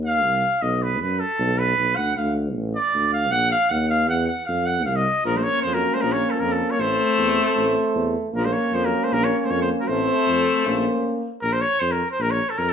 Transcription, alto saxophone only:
5.24 F3
5.36 A3
5.45 A#3
5.65 F3
5.75 F#3
5.95 A3
6.03 F3
6.13 A#3
6.34 F3
6.42 F3
6.53 F3
6.73 A#3
6.80 A3
8.35 F3
8.46 A3
8.55 A#3
8.75 F3
8.84 F#3
9.04 A3
9.13 F3
9.24 A#3
9.39 A3 A#3
9.52 A#3
9.62 A3
9.81 F#3
9.90 A3

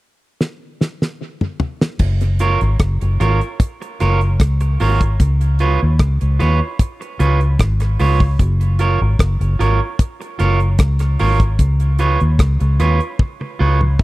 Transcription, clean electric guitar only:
2.40 F4 A#4 C#5
3.20 F4 A#4 C#5
3.82 muted clean electric guitar stroke
4.00 F4 A#4 C#5
4.61 muted clean electric guitar stroke
4.80 F4 A#4 C#5
5.60 F4 B4 C#5
6.39 F4 B4 C#5
7.01 muted clean electric guitar stroke
7.19 F4 B4 C#5
7.81 muted clean electric guitar stroke
8.00 F4 B4 C#5
8.79 F4 A#4 C#5
9.59 F4 A#4 C#5
10.21 muted clean electric guitar stroke
10.39 F4 A#4 C#5
11.00 muted clean electric guitar stroke
11.20 F4 A#4 C#5
11.99 F4 B4 C#5
12.80 F4 B4 C#5
13.41 muted clean electric guitar stroke
13.59 F4 B4 C#5

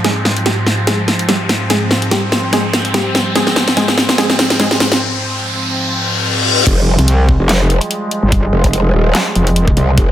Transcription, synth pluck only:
0.04 G#3 G#4
0.46 G3 G4
0.87 G#3 G#4
1.29 G3 G4
1.70 G#3 G#4
2.11 G3 G4
2.53 G#3 G#4
2.94 G3 G4
3.36 G#3 G#4
3.77 G#3 G#4
4.18 G#3 G#4
4.60 G#3 G#4

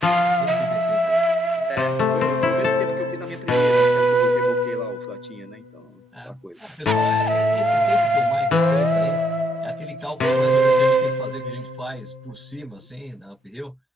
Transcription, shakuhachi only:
0.03 F5
0.47 E5
1.78 C5
3.51 B4
6.87 B5
6.92 A5
7.28 E5
7.58 F5
8.52 C5
8.92 E5
10.22 C5

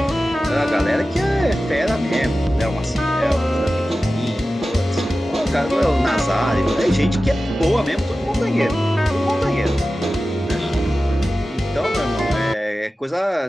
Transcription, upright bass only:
0.07 A#1
0.31 muted upright bass stroke
0.43 A1
0.66 muted upright bass stroke
0.79 E2
1.15 C2
1.51 B1
1.74 muted upright bass stroke
1.87 D#2
2.23 C#2
2.59 B1
2.95 C2
3.31 D#2
3.66 F2
4.02 A2
4.38 A#2
4.61 muted upright bass stroke
4.74 F#2
5.09 F2
5.33 muted upright bass stroke
5.46 D#2
5.68 muted upright bass stroke
5.82 C#2
6.05 muted upright bass stroke
6.17 A#1
6.52 F#1
6.76 muted upright bass stroke
6.89 G#1
7.26 A#1
7.62 C#2
7.84 muted upright bass stroke
7.98 F2
8.09 C#2
8.21 A#1
8.34 A#2
8.70 G#2
9.06 F#2
9.42 C#2
9.78 F2
10.14 F#2
10.50 D#2
10.85 C#2
11.22 F#1
11.46 muted upright bass stroke
11.58 G1
11.81 muted upright bass stroke
11.94 A1
12.30 C2

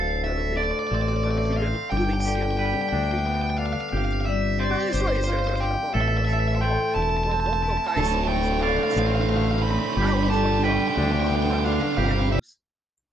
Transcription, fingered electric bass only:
Already playing: D1
0.91 A1
1.92 G1
2.92 D2
3.93 G1
4.94 G1
5.95 A1
6.96 E1
7.97 D1
8.96 A1
9.97 G1
10.97 D2
11.98 G1

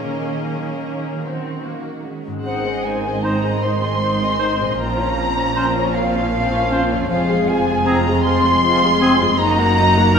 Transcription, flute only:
2.44 F#5
2.84 G#5
3.23 A#5
3.61 C6
4.77 A#5
5.94 F5
7.09 F5
7.48 G#5
7.86 A#5
8.24 C6
9.39 A#5

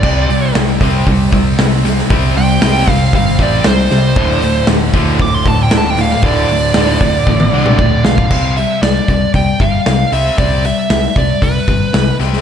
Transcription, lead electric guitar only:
Already playing: D5
2.37 G5
2.90 F5
3.15 F5
3.42 D5
3.66 C5
5.22 D6
5.34 C6
5.48 A5
5.63 G5
5.77 A5
5.90 G5
6.01 F5
6.26 D5
7.78 D5
8.05 F5
8.32 F5
8.57 E5
8.82 D5
9.35 G5
9.61 F5
10.13 E5
10.38 D5
10.66 E5
11.18 D5
11.43 B4

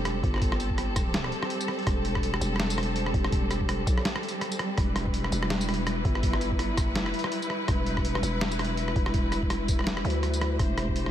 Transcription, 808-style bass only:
Already playing: E1
0.23 G1
1.87 E1
2.41 E1
3.14 E1
3.87 B1
4.78 E1
5.32 E1
6.05 G1
6.81 F#1
7.69 E1
8.23 E1
8.96 E1
10.05 D2
10.59 E1

